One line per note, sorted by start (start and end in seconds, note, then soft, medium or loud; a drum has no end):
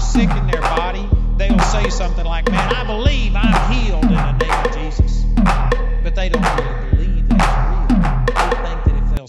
0.00 1.10 D#1 medium
0.15 mid tom medium
0.29 clap soft
0.53 cross-stick medium
0.64 clap medium
0.77 cross-stick medium
1.12 3.03 D#1 medium
1.50 mid tom medium
1.60 clap medium
1.84 cross-stick medium
2.47 cross-stick medium
2.47 mid tom medium
2.57 clap medium
2.71 cross-stick medium
3.05 4.97 D#1 medium
3.43 mid tom medium
3.54 clap medium
4.03 mid tom medium
4.17 clap soft
4.41 cross-stick medium
4.51 clap medium
4.65 cross-stick medium
4.99 6.90 D#1 medium
5.37 mid tom medium
5.48 clap medium
5.72 cross-stick medium
6.34 cross-stick medium
6.34 mid tom medium
6.44 clap loud
6.58 cross-stick medium
6.93 8.84 D#1 medium
7.31 mid tom medium
7.41 clap loud
7.90 mid tom loud
8.03 clap soft
8.28 cross-stick medium
8.38 clap loud
8.52 cross-stick medium
8.86 9.17 D#1 medium